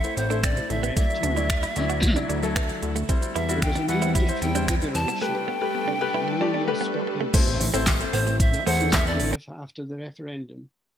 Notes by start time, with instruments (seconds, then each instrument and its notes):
Already playing: string machine A3 C4 E4, pan flute E5
0.03 grand piano A3 E4 C5, synth arpeggio sound E4, shaker
0.17 analog synth bass A1, synth arpeggio sound C4, pan flute C5, muted clean electric guitar stroke, closed hi-hat, shaker
0.30 grand piano A3 E4 C5, synth arpeggio sound A3, clean electric guitar D4, shaker
0.43 clean electric guitar C4, pan flute D5, synth arpeggio sound E5, finger snap, kick, closed hi-hat, shaker
0.57 synth arpeggio sound C5, shaker
0.70 analog synth bass A1, synth arpeggio sound A4, pan flute E5, muted clean electric guitar stroke, closed hi-hat, shaker
0.83 clean electric guitar B3, shaker
0.96 string machine D3 E4 F#4, grand piano F#3 E4 D5, clean electric guitar A3, synth arpeggio sound E5, pan flute E5, kick, closed hi-hat, shaker
1.10 synth arpeggio sound D5, shaker
1.23 analog synth bass D2, clean electric guitar D4, closed hi-hat, shaker
1.36 grand piano F#3 E4 D5, synth arpeggio sound E4, muted clean electric guitar stroke, shaker
1.50 synth arpeggio sound D4, finger snap, kick, closed hi-hat, shaker
1.63 clean electric guitar E4, shaker
1.76 analog synth bass D2, grand piano F#3 E4 D5, synth arpeggio sound E5, muted clean electric guitar stroke, closed hi-hat, shaker
1.89 clean electric guitar F#4, synth arpeggio sound D5, shaker
2.03 synth arpeggio sound F#4, muted clean electric guitar stroke, kick, closed hi-hat, shaker
2.16 grand piano F#3 E4 D5, clean electric guitar D4, synth arpeggio sound E4, shaker
2.29 analog synth bass D2, clean electric guitar D4, synth arpeggio sound D4, closed hi-hat, shaker
2.42 grand piano F#3 E4 A4, synth arpeggio sound F#3, shaker
2.56 clean electric guitar B3, synth arpeggio sound E5, finger snap, kick, closed hi-hat, shaker
2.69 synth arpeggio sound D5, shaker
2.82 analog synth bass D2, synth arpeggio sound F#4, muted clean electric guitar stroke, closed hi-hat, shaker
2.96 clean electric guitar A3, shaker
3.09 grand piano G3 E4 C5, string machine G3 C4, clean electric guitar C4, synth arpeggio sound E5, kick, closed hi-hat, shaker
3.22 synth arpeggio sound C5, muted clean electric guitar stroke, shaker
3.36 analog synth bass E2, clean electric guitar E4, pan flute E5, closed hi-hat, shaker
3.49 grand piano G3 E4 F#4, synth arpeggio sound E4, shaker
3.62 synth arpeggio sound C4, pan flute G5, finger snap, kick, closed hi-hat, shaker
3.75 clean electric guitar D4, shaker
3.88 analog synth bass E2, grand piano G3 E4 B4, synth arpeggio sound E5, pan flute F#5, muted clean electric guitar stroke, closed hi-hat, shaker
4.02 clean electric guitar E4, synth arpeggio sound C5, shaker
4.15 clean electric guitar E4, synth arpeggio sound G4, pan flute E5, kick, closed hi-hat, shaker
4.28 grand piano G3 E4 C5, synth arpeggio sound E4, shaker
4.42 analog synth bass E2, synth arpeggio sound C4, pan flute G5, muted clean electric guitar stroke, closed hi-hat, shaker
4.55 grand piano G3 E4 C5, synth arpeggio sound G3, clean electric guitar D4, shaker
4.68 clean electric guitar C4, synth arpeggio sound E5, pan flute G5, finger snap, kick, closed hi-hat, shaker
4.82 synth arpeggio sound C5, shaker
4.95 analog synth bass E2, synth arpeggio sound G4, pan flute A5, muted clean electric guitar stroke, closed hi-hat, shaker
5.08 clean electric guitar B3, shaker
5.21 grand piano A3 G4 B4, clean electric guitar A3, string machine D4 A4 B4, synth arpeggio sound G5, pan flute G5, swell
5.35 synth arpeggio sound B4
5.48 clean electric guitar B3
5.61 grand piano A3 G4 B4, synth arpeggio sound G4, muted clean electric guitar stroke
5.75 synth arpeggio sound B3
5.88 clean electric guitar D4
6.01 grand piano A3 G4 B4, synth arpeggio sound G5, muted clean electric guitar stroke
6.14 clean electric guitar E4, synth arpeggio sound B4
6.28 synth arpeggio sound A4, muted clean electric guitar stroke
6.41 grand piano A3 G4 D5, clean electric guitar D4, synth arpeggio sound G4
6.54 synth arpeggio sound B3, clean electric guitar D4
6.67 grand piano A3 G4 B4, synth arpeggio sound A3
6.81 clean electric guitar B3, synth arpeggio sound G5
6.94 synth arpeggio sound B4
7.07 synth arpeggio sound A4, muted clean electric guitar stroke
7.21 clean electric guitar A3
7.34 grand piano A3 C4 E4 C5, clean electric guitar A3, string machine A3 C4 E4, kick, closed hi-hat, crash, impact, shaker
7.47 analog synth bass A1, shaker
7.60 analog synth bass A1, muted clean electric guitar stroke, open hi-hat, shaker
7.73 analog synth bass A1, grand piano A3 C4 E4 C5, clean electric guitar C4, shaker
7.87 muted clean electric guitar stroke, kick, snare, clap, closed hi-hat, tambourine, shaker
8.00 grand piano A3 C4 E4 C5, shaker
8.13 analog synth bass A1, clean electric guitar B3, pan flute C5, open hi-hat, shaker
8.27 clean electric guitar A3, shaker
8.40 pan flute E5, kick, closed hi-hat, shaker
8.53 shaker
8.66 analog synth bass E2, grand piano A3 C4 E4 C5, clean electric guitar A3, pan flute F#5, open hi-hat, shaker
8.80 shaker
8.93 clean electric guitar B3, pan flute E5, kick, snare, clap, closed hi-hat, tambourine, shaker
9.06 grand piano A3 C4 E4 A4, pan flute D5, shaker
9.20 analog synth bass A1, muted clean electric guitar stroke, open hi-hat, shaker